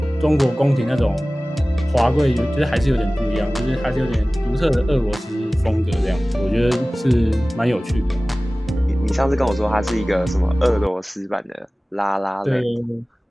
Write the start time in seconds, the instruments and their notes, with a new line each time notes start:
Already playing: 808-style bass D2, string section D3 F3 C4 E5, tine electric piano F3 D4 E4 C5
0.02 nylon-string guitar A#4
0.39 808-style bass F3, nylon-string guitar C5, synth bell E5, clap, closed hi-hat
0.78 tine electric piano F3 D4 E4 C5, nylon-string guitar D5
0.98 808-style bass D3, kick
1.18 closed hi-hat
1.57 808-style bass D2, tine electric piano F3 D4 E4 C5, synth bell E5, kick, closed hi-hat
1.64 nylon-string guitar C5
1.78 cross-stick
1.98 nylon-string guitar A#4, clap, closed hi-hat
2.19 nylon-string guitar C5
2.36 tine electric piano F3 D4 E4 G4, nylon-string guitar D5, closed hi-hat
2.75 808-style bass F1, tine electric piano G3 E4 F4 A4, string section A3 G4, kick, closed hi-hat
2.98 nylon-string guitar F5
3.17 nylon-string guitar D5
3.34 tine electric piano G3 E4 F4 G4, cross-stick
3.44 tine electric piano A4
3.55 clap, closed hi-hat
3.76 nylon-string guitar C5
3.96 nylon-string guitar A4
4.14 808-style bass F1, kick
4.34 nylon-string guitar G4, closed hi-hat
4.73 808-style bass F1, tine electric piano G3 E4 F4 G4, kick, closed hi-hat
5.13 clap, closed hi-hat
5.53 808-style bass F2, kick, closed hi-hat
5.91 808-style bass G1, tine electric piano F3 A#3 C4 A4, string section F3 A#3 C4 A4, synth bell F5, kick, closed hi-hat, crash
5.95 nylon-string guitar G4
6.14 nylon-string guitar A#4
6.32 nylon-string guitar D5, closed hi-hat
6.50 tine electric piano F3 A#3 C4 A4
6.70 nylon-string guitar C5, synth bell E5, clap, closed hi-hat
6.94 nylon-string guitar A#4
7.09 808-style bass D2, tine electric piano F3 A#3 C4 D4, nylon-string guitar A#4, kick, closed hi-hat
7.33 nylon-string guitar C5
7.50 closed hi-hat
7.88 808-style bass G1, tine electric piano F3 A#3 C4 F4, kick, closed hi-hat
8.10 cross-stick
8.29 clap, closed hi-hat
8.67 808-style bass C2, tine electric piano F3 C4 D4 A4, string section C4 D4 A#4, kick, closed hi-hat
8.77 tine electric piano A#4
9.08 nylon-string guitar A#4, closed hi-hat
9.31 nylon-string guitar A#4
9.43 nylon-string guitar B4
9.47 nylon-string guitar C5, closed hi-hat
9.66 tine electric piano F3 C4 D4 A#4
9.87 808-style bass A#1, clap, closed hi-hat
10.25 808-style bass C2, tine electric piano F3 C4 D4 A#4, kick, closed hi-hat
10.66 nylon-string guitar A4, closed hi-hat